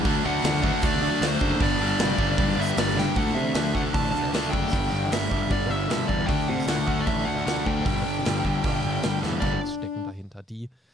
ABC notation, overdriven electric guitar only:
X:1
M:4/4
L:1/8
Q:1/4=153
K:Dmix
V:1 name="Overdriven electric guitar" clef=bass
[D,A,D] [D,A,D] [D,A,D] [D,A,D] [D,A,D] [D,A,D] [D,A,D] [D,A,D] | [G,,D,G,] [G,,D,G,] [G,,D,G,] [G,,D,G,] [G,,D,G,] [G,,D,G,] [G,,D,G,] [G,,D,G,] | [D,A,D]2 [D,A,D] [D,A,D] [D,A,D]2 [D,A,D] [D,A,D] | [G,,D,G,]2 [G,,D,G,] [G,,D,G,] [G,,D,G,]2 [G,,D,G,] [G,,D,G,] |
[D,A,D]2 [D,A,D] [D,A,D] [D,A,D]2 [D,A,D] [D,A,D] | [G,,D,G,]2 [G,,D,G,] [G,,D,G,] [G,,D,G,]2 [G,,D,G,] [G,,D,G,] | [G,,D,G,] z6 z |]